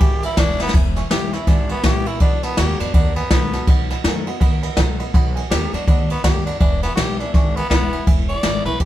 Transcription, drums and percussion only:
0.00 kick loud
0.00 ride loud
0.23 ride medium
0.37 kick medium
0.37 snare loud
0.37 ride loud
0.60 snare medium
0.69 snare medium
0.74 kick loud
0.74 crash loud
0.96 snare soft
0.96 ride medium
1.11 snare loud
1.11 ride medium
1.33 snare soft
1.33 ride medium
1.47 kick loud
1.47 snare soft
1.47 ride medium
1.69 ride medium
1.83 kick medium
1.83 snare loud
1.83 ride medium
2.06 ride medium
2.20 kick loud
2.20 ride medium
2.43 snare soft
2.43 ride medium
2.57 snare loud
2.57 ride loud
2.80 snare soft
2.80 ride medium
2.94 kick loud
2.94 ride medium
3.16 ride medium
3.30 kick medium
3.30 snare loud
3.30 ride medium
3.53 snare soft
3.53 ride medium
3.67 kick loud
3.67 ride medium
3.90 snare soft
3.90 ride medium
4.04 snare loud
4.04 ride medium
4.27 ride medium
4.41 kick loud
4.41 ride medium
4.63 ride medium
4.77 kick medium
4.77 snare loud
4.77 ride medium
5.00 ride medium
5.14 kick loud
5.14 ride medium
5.36 ride medium
5.51 snare loud
5.51 ride loud
5.74 snare soft
5.74 ride medium
5.88 kick loud
5.88 ride medium
6.10 ride medium
6.24 kick medium
6.24 snare loud
6.24 ride loud
6.47 ride medium
6.60 kick loud
6.60 ride medium
6.83 snare soft
6.83 ride medium
6.97 snare loud
6.97 ride medium
7.20 ride medium
7.34 kick loud
7.34 snare soft
7.34 ride medium
7.57 ride medium
7.71 kick medium
7.71 snare loud
7.71 ride medium
7.93 ride medium
8.07 kick loud
8.07 ride medium
8.29 ride medium
8.43 snare loud
8.43 ride medium
8.66 ride medium
8.80 kick loud
8.80 snare soft
8.80 ride loud

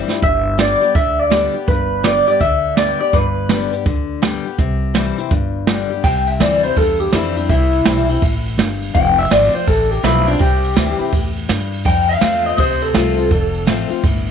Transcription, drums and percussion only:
0.10 snare medium
0.22 kick loud
0.22 closed hi-hat medium
0.59 snare loud
0.59 closed hi-hat medium
0.82 closed hi-hat medium
0.95 kick loud
0.95 closed hi-hat medium
1.31 snare loud
1.31 closed hi-hat medium
1.68 kick loud
1.68 closed hi-hat medium
2.04 snare loud
2.04 closed hi-hat medium
2.27 closed hi-hat medium
2.40 kick loud
2.40 closed hi-hat medium
2.77 snare loud
2.77 closed hi-hat medium
3.13 kick loud
3.13 closed hi-hat medium
3.49 snare loud
3.49 closed hi-hat medium
3.73 closed hi-hat medium
3.86 kick loud
3.86 closed hi-hat medium
4.23 snare loud
4.23 closed hi-hat medium
4.58 kick loud
4.58 closed hi-hat medium
4.95 snare loud
4.95 closed hi-hat medium
5.18 closed hi-hat medium
5.30 kick loud
5.30 closed hi-hat medium
5.67 snare loud
5.67 closed hi-hat medium
6.04 kick loud
6.04 crash medium
6.27 ride medium
6.40 snare loud
6.40 ride medium
6.63 ride medium
6.77 kick loud
6.77 ride medium
7.00 ride medium
7.13 snare loud
7.13 ride medium
7.36 ride medium
7.49 kick loud
7.49 ride medium
7.73 ride medium
7.85 snare loud
7.85 ride medium
8.09 ride medium
8.22 kick loud
8.22 ride medium
8.46 ride medium
8.59 snare loud
8.59 ride medium
8.82 ride medium
8.95 kick loud
8.95 ride medium
9.18 ride medium
9.31 snare loud
9.31 ride medium
9.55 ride medium
9.68 kick loud
9.68 ride medium
9.91 ride medium
10.04 snare loud
10.04 ride medium
10.28 ride medium
10.40 kick loud
10.40 ride medium
10.64 ride medium
10.77 snare loud
10.77 ride medium
11.00 ride medium
11.13 kick loud
11.13 ride medium
11.36 ride medium
11.49 snare loud
11.49 ride medium
11.72 ride medium
11.85 kick loud
11.85 ride medium
12.08 ride medium
12.21 snare loud
12.21 ride medium
12.45 ride medium
12.58 kick loud
12.58 ride medium
12.82 ride medium
12.95 snare loud
12.95 ride medium
13.18 ride medium
13.31 kick loud
13.31 ride medium
13.54 ride medium
13.67 snare loud
13.67 ride medium
13.90 ride medium
14.03 kick loud
14.03 ride medium
14.27 ride medium

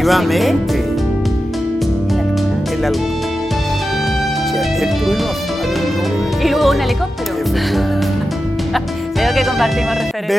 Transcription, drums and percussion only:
0.12 snare loud
0.12 closed hi-hat medium
0.41 closed hi-hat medium
0.69 kick loud
0.69 closed hi-hat medium
0.69 shaker medium
0.97 kick medium
0.97 closed hi-hat medium
0.97 shaker soft
1.25 kick loud
1.25 closed hi-hat medium
1.54 closed hi-hat medium
1.82 kick loud
1.82 closed hi-hat medium
1.82 shaker soft
2.10 kick medium
2.10 closed hi-hat medium
2.10 shaker soft
2.37 closed hi-hat medium
2.66 closed hi-hat medium
2.66 shaker soft
2.94 closed hi-hat medium
3.22 closed hi-hat medium
3.51 kick medium
3.51 closed hi-hat medium
3.51 crash medium
3.79 closed hi-hat medium
4.07 kick medium
4.07 closed hi-hat medium
4.36 closed hi-hat medium
4.63 closed hi-hat medium
4.91 kick medium
4.91 closed hi-hat medium
5.19 snare medium
5.19 closed hi-hat medium
5.48 snare soft
5.48 closed hi-hat medium
5.76 snare loud
5.76 closed hi-hat medium
6.05 closed hi-hat medium
6.32 kick medium
6.32 closed hi-hat medium
6.61 kick medium
6.61 closed hi-hat medium
6.89 kick medium
6.89 closed hi-hat medium
7.18 snare soft
7.18 closed hi-hat medium
7.46 kick medium
7.46 snare soft
7.46 closed hi-hat medium
7.74 kick medium
7.74 snare soft
7.74 closed hi-hat medium
8.02 snare medium
8.02 closed hi-hat medium
8.31 closed hi-hat medium
8.59 snare medium
8.59 closed hi-hat medium
8.88 closed hi-hat medium
9.16 kick medium
9.16 closed hi-hat medium
9.44 snare soft
9.44 closed hi-hat medium
9.72 kick medium
9.72 snare soft
9.72 closed hi-hat medium
10.00 closed hi-hat medium

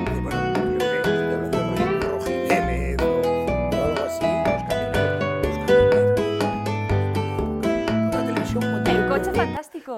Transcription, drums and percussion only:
0.07 high bongo medium
0.55 high bongo medium
0.55 low bongo medium
0.80 high bongo soft
1.04 high bongo medium
1.53 high bongo medium
2.02 high bongo medium
2.50 high bongo medium
2.50 low bongo medium
2.99 high bongo medium
3.23 high bongo soft
3.47 high bongo medium
3.72 high bongo soft
3.97 high bongo medium
4.45 high bongo medium
4.45 low bongo medium
4.70 high bongo soft
4.94 high bongo medium
5.43 high bongo medium
5.92 high bongo medium
6.41 high bongo medium
6.41 low bongo medium
6.90 high bongo medium
7.14 high bongo soft
7.39 high bongo medium
7.63 high bongo soft
7.88 high bongo medium
8.37 high bongo medium
8.37 low bongo medium
8.61 high bongo soft
8.86 high bongo medium
9.34 high bongo medium

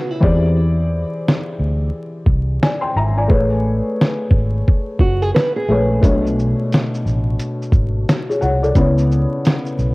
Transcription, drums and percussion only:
0.23 kick loud
1.28 snare loud
2.26 kick medium
2.63 snare loud
3.30 kick loud
4.01 snare loud
4.31 kick medium
4.68 kick medium
4.99 kick medium
5.36 snare loud
6.03 kick loud
6.03 closed hi-hat medium
6.03 shaker medium
6.27 shaker soft
6.39 shaker medium
6.72 snare loud
6.72 closed hi-hat medium
6.72 shaker medium
6.94 shaker soft
7.07 shaker soft
7.39 closed hi-hat medium
7.39 shaker medium
7.62 shaker soft
7.72 kick medium
7.72 shaker soft
8.09 snare loud
8.09 closed hi-hat medium
8.09 shaker medium
8.31 shaker soft
8.42 shaker medium
8.64 shaker soft
8.75 kick loud
8.75 closed hi-hat medium
8.75 shaker medium
8.98 shaker medium
9.11 shaker soft
9.45 snare loud
9.45 closed hi-hat medium
9.45 shaker medium
9.66 shaker soft
9.79 shaker soft

